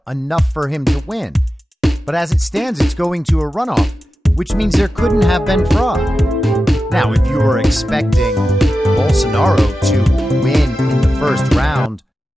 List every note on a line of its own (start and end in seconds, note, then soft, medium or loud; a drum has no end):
0.38 kick loud
0.38 closed hi-hat medium
0.50 closed hi-hat soft
0.63 closed hi-hat medium
0.75 closed hi-hat soft
0.87 kick loud
0.87 snare loud
0.87 closed hi-hat medium
0.99 closed hi-hat soft
1.11 closed hi-hat medium
1.23 closed hi-hat soft
1.35 kick loud
1.35 closed hi-hat medium
1.47 closed hi-hat soft
1.59 closed hi-hat soft
1.72 closed hi-hat soft
1.84 kick loud
1.84 snare loud
1.84 closed hi-hat medium
1.96 closed hi-hat soft
2.08 closed hi-hat medium
2.20 closed hi-hat soft
2.32 kick loud
2.32 closed hi-hat medium
2.44 closed hi-hat soft
2.56 snare medium
2.56 closed hi-hat medium
2.68 closed hi-hat soft
2.80 kick loud
2.80 snare loud
2.80 closed hi-hat medium
2.92 closed hi-hat soft
3.04 closed hi-hat medium
3.17 closed hi-hat soft
3.29 kick loud
3.29 closed hi-hat medium
3.41 closed hi-hat soft
3.53 closed hi-hat soft
3.65 closed hi-hat soft
3.77 kick loud
3.77 snare loud
3.77 closed hi-hat medium
3.89 closed hi-hat soft
4.01 closed hi-hat medium
4.13 closed hi-hat soft
4.25 4.35 E2 loud
4.25 kick loud
4.25 closed hi-hat medium
4.38 closed hi-hat soft
4.50 4.59 E1 medium
4.50 4.65 G#3 medium
4.50 4.65 D4 medium
4.50 4.65 E4 medium
4.50 4.65 B4 medium
4.50 closed hi-hat medium
4.62 4.71 E1 medium
4.62 closed hi-hat soft
4.74 4.83 E2 medium
4.74 kick loud
4.74 snare loud
4.74 closed hi-hat medium
4.86 closed hi-hat soft
4.98 5.08 E1 medium
4.98 5.43 G#3 medium
4.98 5.43 D4 medium
4.98 5.43 E4 medium
4.98 5.43 G#4 loud
4.98 6.23 G#4 loud
4.98 closed hi-hat medium
5.10 5.20 E1 medium
5.10 closed hi-hat soft
5.22 5.32 E2 medium
5.22 kick loud
5.22 closed hi-hat medium
5.34 closed hi-hat soft
5.46 5.56 E1 medium
5.46 5.62 G#3 loud
5.46 5.62 D4 medium
5.46 5.62 E4 medium
5.46 5.62 B4 loud
5.46 closed hi-hat soft
5.59 5.68 E1 loud
5.59 closed hi-hat soft
5.71 5.80 E2 medium
5.71 kick loud
5.71 snare loud
5.71 closed hi-hat medium
5.83 closed hi-hat soft
5.95 6.04 E1 medium
5.95 6.40 A2 medium
5.95 6.40 A3 medium
5.95 6.40 C4 medium
5.95 6.40 E4 medium
5.95 6.40 C5 loud
5.95 closed hi-hat medium
6.07 6.17 E1 medium
6.07 closed hi-hat soft
6.19 6.29 A1 medium
6.19 6.42 E4 loud
6.19 kick loud
6.19 closed hi-hat medium
6.31 closed hi-hat soft
6.43 6.58 A2 medium
6.43 6.53 A2 medium
6.43 6.58 A3 medium
6.43 6.58 C4 medium
6.43 6.58 E4 medium
6.43 6.66 G4 medium
6.43 6.58 C5 medium
6.43 snare medium
6.43 closed hi-hat medium
6.55 6.65 A2 medium
6.55 closed hi-hat soft
6.67 6.77 A1 medium
6.67 6.92 A4 loud
6.67 kick loud
6.67 snare loud
6.67 closed hi-hat medium
6.79 closed hi-hat soft
6.91 7.37 A2 loud
6.91 7.01 A2 medium
6.91 7.37 A3 medium
6.91 7.37 C4 medium
6.91 7.37 E4 medium
6.91 7.37 B4 loud
6.91 7.03 B4 loud
6.91 closed hi-hat medium
7.04 7.13 A2 medium
7.04 closed hi-hat soft
7.16 7.25 A1 medium
7.16 7.84 C5 loud
7.16 kick loud
7.16 closed hi-hat medium
7.28 closed hi-hat soft
7.40 7.49 A2 loud
7.40 7.73 A2 loud
7.40 7.73 A3 medium
7.40 7.73 C4 medium
7.40 7.73 E4 medium
7.40 7.73 C5 loud
7.40 closed hi-hat soft
7.52 7.62 A2 medium
7.52 closed hi-hat soft
7.64 7.74 A1 medium
7.64 kick loud
7.64 snare loud
7.64 closed hi-hat medium
7.76 7.85 A2 medium
7.76 7.85 A3 medium
7.76 7.86 C4 medium
7.76 7.85 E4 medium
7.76 7.85 C5 medium
7.76 closed hi-hat soft
7.88 7.98 A2 medium
7.88 8.11 A3 medium
7.88 8.11 C4 medium
7.88 8.11 E4 medium
7.88 8.11 E5 medium
7.88 closed hi-hat medium
8.01 8.10 A2 medium
8.01 closed hi-hat soft
8.13 8.22 G1 medium
8.13 10.04 B4 medium
8.13 8.62 B4 loud
8.13 10.04 D5 medium
8.13 11.86 G5 medium
8.13 10.04 D6 medium
8.13 kick loud
8.13 closed hi-hat medium
8.13 crash medium
8.13 cabasa soft
8.25 closed hi-hat soft
8.25 cabasa soft
8.37 8.46 G2 medium
8.37 8.52 G2 medium
8.37 8.52 G3 medium
8.37 8.52 B3 medium
8.37 8.52 D4 medium
8.37 8.52 B4 medium
8.37 closed hi-hat medium
8.49 8.58 G2 medium
8.49 closed hi-hat soft
8.49 cabasa medium
8.61 8.70 G1 medium
8.61 9.11 A4 loud
8.61 kick loud
8.61 snare loud
8.61 closed hi-hat medium
8.61 cabasa soft
8.73 closed hi-hat soft
8.73 cabasa soft
8.85 8.95 G2 medium
8.85 9.31 G2 medium
8.85 9.31 G3 medium
8.85 9.31 B3 medium
8.85 9.31 D4 medium
8.85 9.31 A4 loud
8.85 closed hi-hat medium
8.97 9.07 G2 medium
8.97 closed hi-hat soft
8.97 cabasa medium
9.09 9.19 G1 medium
9.09 9.84 G4 loud
9.09 kick loud
9.09 closed hi-hat loud
9.09 cabasa soft
9.21 closed hi-hat soft
9.21 cabasa soft
9.33 9.49 G2 loud
9.33 9.43 G2 medium
9.33 9.49 G3 medium
9.33 9.49 B3 medium
9.33 9.49 D4 medium
9.33 9.49 B4 loud
9.33 closed hi-hat soft
9.46 9.55 G2 loud
9.46 closed hi-hat soft
9.46 cabasa medium
9.58 9.67 G1 medium
9.58 kick loud
9.58 snare loud
9.58 closed hi-hat medium
9.58 cabasa soft
9.70 closed hi-hat soft
9.70 cabasa soft
9.82 9.91 G2 medium
9.82 10.27 C3 medium
9.82 10.27 G3 medium
9.82 10.27 C4 medium
9.82 9.93 D4 medium
9.82 10.27 E4 medium
9.82 10.27 C5 loud
9.82 closed hi-hat medium
9.94 10.04 G2 medium
9.94 closed hi-hat soft
9.94 cabasa medium
10.06 10.16 C2 loud
10.06 10.75 E4 medium
10.06 11.86 C5 medium
10.06 11.86 E5 medium
10.06 11.86 E6 medium
10.06 kick loud
10.06 closed hi-hat medium
10.06 cabasa soft
10.18 snare soft
10.18 closed hi-hat soft
10.18 cabasa soft
10.30 10.40 C3 medium
10.30 10.45 C3 medium
10.30 10.45 G3 medium
10.30 10.45 C4 medium
10.30 10.45 E4 medium
10.30 10.45 C5 medium
10.30 closed hi-hat medium
10.42 10.52 C3 medium
10.42 closed hi-hat soft
10.42 cabasa medium
10.55 10.64 C2 medium
10.55 kick loud
10.55 snare loud
10.55 closed hi-hat medium
10.55 cabasa soft
10.67 closed hi-hat soft
10.67 cabasa soft
10.79 10.88 C3 medium
10.79 11.24 C3 medium
10.79 11.24 G3 medium
10.79 11.24 C4 medium
10.79 11.24 E4 medium
10.79 11.24 A4 loud
10.79 closed hi-hat medium
10.91 11.00 C3 medium
10.91 closed hi-hat soft
10.91 cabasa medium
11.03 11.12 C2 medium
11.03 kick loud
11.03 closed hi-hat medium
11.03 cabasa soft
11.15 closed hi-hat soft
11.15 cabasa soft
11.27 11.37 C3 medium
11.27 11.42 C3 loud
11.27 11.42 G3 medium
11.27 11.42 C4 medium
11.27 11.42 E4 medium
11.27 11.42 C5 loud
11.27 closed hi-hat soft
11.39 11.49 C3 medium
11.39 closed hi-hat soft
11.39 cabasa medium
11.51 11.70 C2 medium
11.51 kick loud
11.51 snare loud
11.51 closed hi-hat medium
11.51 cabasa soft
11.63 closed hi-hat soft
11.63 cabasa soft
11.76 11.85 C3 medium
11.76 11.86 G#3 medium
11.76 11.86 D4 medium
11.76 11.86 E4 medium
11.76 11.86 B4 loud
11.76 closed hi-hat medium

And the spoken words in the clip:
enough for him to win. But as it stands, it's going to a runoff, which means there couldn't have been fraud. Now, if you were expecting Bolsonaro to win in the first round,